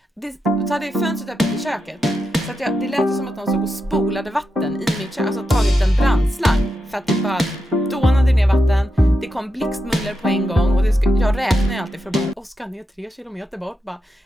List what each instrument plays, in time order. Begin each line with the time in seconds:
0.45 synth stab G3 A#3 D4 F4
0.94 synth stab G3 A#3 D4 F4
1.40 synth stab G3 A#3 D4 F4, cross-stick, snare
2.03 synth stab G3 A#3 D4 F4, snare
2.34 cross-stick, snare
2.66 synth stab G3 A#3 D4 F4
2.98 synth stab G3 C4 D#4 G4
3.47 synth stab G3 C4 D#4 G4
3.92 synth stab G3 C4 D#4 G4
4.55 synth stab G3 C4 D#4 G4
4.87 cross-stick, snare
5.19 synth stab G3 C4 D#4 G4
5.50 808-style bass G1, synth stab G3 A#3 D4 F4, crash
5.99 synth stab G3 A#3 D4 F4
6.45 808-style bass F1, synth stab G3 A#3 D4 F4, cross-stick, snare
7.08 synth stab G3 A#3 D4 F4, snare
7.40 cross-stick, snare
7.71 synth stab G3 A#3 D4 F4
8.03 808-style bass C2, synth stab G3 C4 D#4 G4
8.52 synth stab G3 C4 D#4 G4
8.98 808-style bass A#1, synth stab G3 C4 D#4 G4
9.61 synth stab G3 C4 D#4 G4
9.93 cross-stick, snare
10.24 synth stab G3 C4 D#4 G4
10.56 808-style bass F1, synth stab G3 C4 F4 G4
11.05 synth stab G3 C4 F4 G4
11.51 808-style bass F1, synth stab G3 C4 F4 G4, cross-stick, snare
12.14 synth stab G3 C4 F4 G4, snare